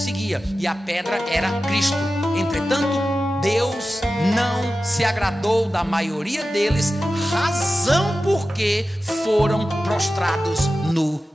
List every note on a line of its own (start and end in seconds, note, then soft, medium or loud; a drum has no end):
0.00 0.40 G2 medium
0.00 0.11 D4 medium
0.00 0.14 D4 medium
0.44 1.30 G3 medium
1.04 1.46 A#3 medium
1.04 1.11 A#3 medium
1.12 1.18 A#3 medium
1.19 1.25 A#3 medium
1.26 1.32 A#3 medium
1.34 2.50 G2 medium
1.34 1.40 A#3 medium
1.41 1.46 A#3 medium
1.47 1.56 A#3 medium
1.47 1.63 A#3 medium
1.64 1.94 C#4 medium
1.92 2.23 D4 loud
1.92 2.24 D4 medium
2.23 2.54 E4 medium
2.23 2.51 E4 medium
2.53 3.69 G2 medium
2.53 2.82 D4 medium
2.53 2.75 D4 medium
2.76 2.83 D4 medium
2.82 3.71 C#4 medium
2.82 2.94 D4 medium
2.94 3.43 C#4 medium
3.42 3.74 A#3 medium
3.72 4.02 A3 medium
3.72 4.01 A3 medium
4.02 5.18 G2 medium
4.02 4.32 A#3 medium
4.31 4.63 A3 medium
4.31 4.62 A3 medium
4.62 5.51 A#3 medium
4.62 5.48 A#3 medium
5.22 5.78 G2 medium
5.81 6.67 G3 medium
6.34 6.43 E4 medium
6.41 7.03 D4 medium
6.41 7.01 D4 medium
6.70 7.86 G2 medium
6.70 darbuka dum medium
7.00 7.32 E4 medium
7.00 7.21 E4 medium
7.22 7.30 E4 medium
7.30 7.90 F4 medium
7.30 7.61 F4 medium
7.60 7.91 G4 medium
7.60 darbuka tek medium
7.90 9.05 G2 medium
7.90 7.99 F4 medium
7.90 8.19 F4 medium
7.90 darbuka dum medium
7.98 8.06 G4 medium
8.05 8.20 F4 medium
8.34 darbuka ka soft
8.50 darbuka tek medium
9.08 9.70 E4 medium
9.08 9.71 E4 medium
9.08 darbuka tek medium
9.39 10.54 G2 medium
9.39 darbuka dum medium
9.70 10.01 F4 medium
9.70 9.90 F4 medium
9.91 9.98 A4 medium
9.99 10.28 G4 medium
9.99 10.30 G4 medium
10.28 10.57 A4 medium
10.28 10.58 A4 medium
10.28 darbuka tek medium
10.58 10.91 G2 medium
10.58 10.86 G4 medium
10.58 darbuka dum medium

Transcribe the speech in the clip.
seguia, e a pedra era Cristo. Entretanto, Deus não se agradou da maioria deles, razão porque foram prostrados no